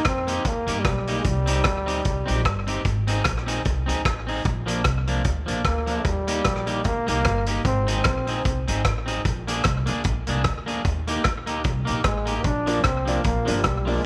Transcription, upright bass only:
0.06 F2
0.45 D#2
0.67 G2
0.85 B1
1.25 C2
1.66 D2
2.06 C2
2.29 A#1
2.45 G1
2.85 G#1
3.25 A#1
3.66 C2
3.89 D2
4.05 A1
4.46 A#1
4.85 C2
5.25 D2
5.48 A#1
5.65 D2
6.05 D#2
6.45 A#1
6.85 D2
7.08 C2
7.25 G1
7.65 G#1
8.05 A#1
8.45 C2
8.68 G#1
8.85 A1
9.25 A#1
9.65 C2
9.89 D2
10.05 A#1
10.29 C2
10.45 D2
10.85 D#2
11.25 D2
11.65 C2
11.89 A#1
12.05 A1
12.45 A#1
12.84 C2
13.25 A#1
13.48 G1
13.65 B1

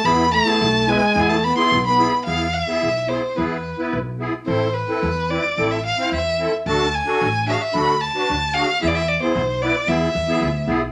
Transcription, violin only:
0.05 B5
0.33 A5
0.89 G#5
1.29 A5
1.44 B5
1.58 C6
1.86 B5
2.25 F5
2.53 F5
2.64 E5
3.09 C5
3.36 B4
4.47 C5
4.74 B4
5.30 D5
5.71 E5
5.86 F5
6.14 E5
6.67 A5
6.95 G#5
7.48 E5
7.53 F5
7.62 E5
7.73 B5
8.01 A5
8.54 F5
8.82 E5
8.88 D5
8.95 E5
9.08 D5
9.22 C5
9.62 D5
9.88 E5

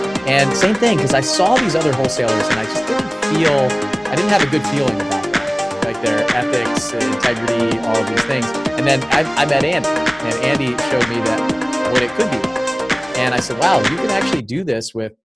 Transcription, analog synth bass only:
0.04 G1
0.15 C2
0.27 C2
0.51 C2
0.63 C2
0.75 C2
0.86 C2
0.98 C2
1.10 G#1
1.22 G#1
1.46 G#1
1.57 G#1
1.69 G#1
1.81 G#1
1.93 G#2
2.04 G#1
2.16 G#1
2.40 G#1
2.52 G#1
2.64 G#1
2.75 G#1
2.87 G#1
2.99 G#1
3.11 G#1
3.35 G#1
3.46 G#1
3.58 G#1
3.70 G#1
3.82 G#2
3.93 G#1
4.05 G#1
4.29 G#1
4.41 G#1
4.53 D#2
4.64 G#2
4.76 G#1
4.88 G1
5.00 G1
5.23 G1
5.35 G1
5.47 G1
5.59 G1
5.71 G2
5.82 G1
5.94 G1
6.18 G1
6.30 G1
6.42 G1
6.53 G1
6.65 G1
6.77 G1
6.89 G1
7.12 G1
7.24 G1
7.36 G1
7.48 G1
7.60 G2
7.71 G1
7.83 G1
8.07 G1
8.19 G1
8.31 G1
8.42 G1
8.54 G1
8.66 D#2
8.78 D#2
9.02 D#2
9.13 D#2
9.25 D#2
9.37 D#2
9.49 D#1
9.60 D#2
9.72 D#2
9.96 D#2
10.08 D#2
10.20 D#2
10.31 D#2
10.43 D#2
10.55 D#2
10.67 D#2
10.90 D#2
11.02 D#2
11.14 D#2
11.26 D#2
11.38 D#1
11.49 D#2
11.61 D#2
11.85 D#2
11.97 D#2
12.08 D#2
12.20 D#2
12.32 D#2
12.44 C2
12.56 C2
12.79 C2
12.91 C2
13.03 C2
13.15 C2
13.27 G1
13.38 C2
13.50 C2
13.74 C2
13.86 C2
13.98 C2
14.09 C2
14.21 C2
14.33 C2

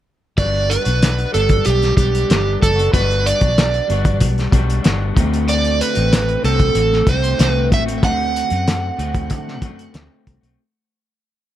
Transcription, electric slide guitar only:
0.38 D5
0.70 B4
1.34 A4
1.66 G4
1.97 G4
2.62 A4
2.94 B4
3.26 D5
5.49 D5
5.81 B4
6.45 A4
7.09 C5
7.51 B4
7.74 E5
8.05 F#5

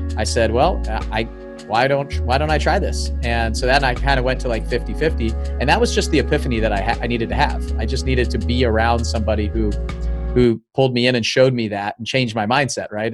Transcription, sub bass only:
Already playing: D#2
0.64 A#1
2.12 D#2
2.49 C#2
3.60 G#1
3.97 G#1
5.08 C#2
6.56 G#1
7.30 B1
7.67 C#2
8.04 C#2
8.42 D#2
9.53 A#1
9.89 A#1

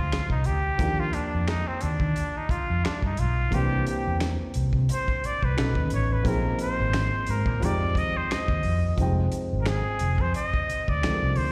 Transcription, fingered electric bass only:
0.31 C2
0.47 D2
0.80 D#2
1.35 F2
1.83 D#2
2.01 D#3
2.50 muted fingered electric bass stroke
2.70 F2
3.03 G2
3.19 B1
3.53 C2
4.07 E2
4.56 C2
4.74 C3
5.25 muted fingered electric bass stroke
5.43 C2
5.59 B1
5.76 D#2
5.93 A1
6.26 A#1
6.80 G#1
7.29 G#2
7.47 A#2
7.62 F2
7.96 D#2
8.31 muted fingered electric bass stroke
8.49 D#2
8.65 F2
8.99 F1
9.53 G#1
10.01 F1
10.19 F2
10.69 muted fingered electric bass stroke
10.89 D2
11.23 C2
11.37 D2

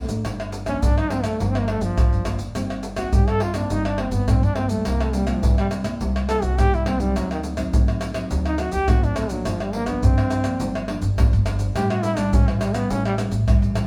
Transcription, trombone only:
0.67 C#4
0.83 D4
0.99 D#4
1.11 C4
1.24 A3
1.40 A#3
1.50 C4
1.59 A#3
1.69 A3
1.82 F3
2.97 F#4
3.13 G4
3.29 A4
3.42 F4
3.56 D4
3.72 D#4
3.87 D4
4.00 C4
4.12 B3
4.29 C4
4.44 D4
4.57 C4
4.70 A3
4.86 A#3
5.02 A3
5.14 G3
5.28 F3
5.44 E3
5.59 G3
6.29 A4
6.43 F#4
6.59 G4
6.74 E4
6.86 C4
7.00 G3
7.16 F#3
7.32 D#3
8.47 D#4
8.59 F#4
8.72 G4
8.89 F#4
9.04 D4
9.17 A3
9.30 F#3
9.46 F3
9.61 G3
9.74 A#3
9.87 B3
10.04 C4
11.76 G4
11.91 F#4
12.03 E4
12.17 D4
12.34 C#4
12.49 E3
12.61 G3
12.75 B3
12.91 C#4
13.06 G3

